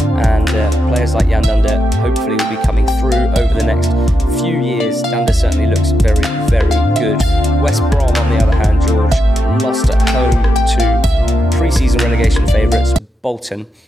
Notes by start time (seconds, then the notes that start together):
Already playing: D3 C4 D4 F4 F5
0.00 A2, closed hi-hat
0.12 D2
0.24 D2, kick, closed hi-hat
0.48 clap, closed hi-hat
0.72 closed hi-hat
0.96 closed hi-hat
1.20 D2, kick, closed hi-hat
1.43 A1 A3 G4 E5, kick, closed hi-hat
1.68 closed hi-hat
1.92 A2, closed hi-hat
2.04 A1
2.16 closed hi-hat
2.40 G5, clap, closed hi-hat
2.64 A1, kick, closed hi-hat
2.88 G5, closed hi-hat
3.12 F5, closed hi-hat
3.36 C2 C3 A#3 D4 F4 E5, kick, closed hi-hat
3.60 closed hi-hat
3.72 E2
3.84 closed hi-hat
3.90 C2
4.08 C2, kick, closed hi-hat
4.20 closed hi-hat
4.80 D5
5.04 F5
5.28 D2 D3 C4 D4 F4 E5, kick, closed hi-hat
5.52 closed hi-hat
5.64 F2
5.76 closed hi-hat
5.82 D2
6.00 D2, kick, closed hi-hat
6.08 closed hi-hat
6.16 closed hi-hat
6.24 F5, clap, closed hi-hat
6.48 D2, kick, closed hi-hat
6.60 cross-stick
6.71 F5, closed hi-hat
6.84 A2
6.96 E5, closed hi-hat
7.20 D2 F5, kick, closed hi-hat
7.44 closed hi-hat
7.68 A2, closed hi-hat
7.80 D2
7.92 D2, kick, cross-stick, closed hi-hat
8.00 closed hi-hat
8.08 closed hi-hat
8.16 clap, closed hi-hat
8.40 D2, kick, closed hi-hat
8.52 cross-stick
8.64 D2, kick, closed hi-hat
8.88 closed hi-hat
9.12 A1 A3 G4 E5, kick, closed hi-hat
9.36 closed hi-hat
9.48 A2
9.60 closed hi-hat
9.84 A1, kick, closed hi-hat
9.92 closed hi-hat
10.00 closed hi-hat
10.08 G5, clap, closed hi-hat
10.20 C2
10.32 A1, kick, closed hi-hat
10.44 cross-stick
10.56 G5, closed hi-hat
10.80 F5, closed hi-hat
11.04 C2 C3 A#3 D4 F4 E5, kick, closed hi-hat
11.28 closed hi-hat
11.40 E2
11.52 closed hi-hat
11.58 C2
11.76 C2, kick, cross-stick, open hi-hat
12.00 clap, closed hi-hat
12.24 C2, kick, closed hi-hat
12.36 cross-stick
12.48 C2 D5, kick, closed hi-hat
12.72 F5, closed hi-hat